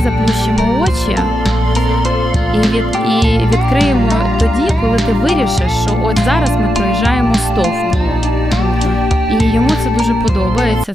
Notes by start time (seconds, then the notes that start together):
Already playing: A#2 A#3 D4 G4 D5 G5
0.00 A#1 G3 A4
0.28 A#3, snare, closed hi-hat
0.57 G3 A#4, closed hi-hat
0.86 A#1 A#2 F4 A4 C5 F5 C6, kick, closed hi-hat
1.16 C4 A4, closed hi-hat
1.46 A#1 A3, snare, closed hi-hat
1.75 C4 A#4, closed hi-hat
2.04 F4 C5, closed hi-hat
2.34 A#1 A3 F4, kick, closed hi-hat
2.63 C4, snare, closed hi-hat
2.93 A3 G4, closed hi-hat
3.22 A#1 A#2 F4 G4 A4 A#5, kick, closed hi-hat
3.52 D4 G4, closed hi-hat
3.81 A#1 G3, snare, closed hi-hat
3.99 F4
4.10 D4 F4, closed hi-hat
4.40 F4, kick, closed hi-hat
4.69 A#1 G3 F4, kick, closed hi-hat
4.98 D4, snare, closed hi-hat
5.29 G3 G4, closed hi-hat
5.57 A#1 A#2 A3 F4 A4 D5 A5, kick, closed hi-hat
5.87 D4, closed hi-hat
6.16 A#1 A3 F4, snare, closed hi-hat
6.46 D4, closed hi-hat
6.75 F4, closed hi-hat
7.05 A#1 A3 G4, kick, closed hi-hat
7.34 D4, snare, closed hi-hat
7.63 A3 F4, closed hi-hat
7.92 A#1 A#2 D#4 G4 G5, kick, closed hi-hat
8.23 D4, closed hi-hat
8.52 A#1 A#3 G4, snare, closed hi-hat
8.81 D4, closed hi-hat
9.11 G4, kick, closed hi-hat
9.40 A#1 A#3 A4, kick, closed hi-hat
9.69 D4, snare, closed hi-hat
9.99 A#3 A#4, closed hi-hat
10.27 A#1 A#2 F4 A4 C5 D5 F5 C6, kick, closed hi-hat
10.57 C4 A4, closed hi-hat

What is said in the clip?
заплющимо очі. І від і відкриємо тоді, коли ти вирішиш, що от зараз ми проїжджаємо стовп. О, круто. І йому це дуже подобається.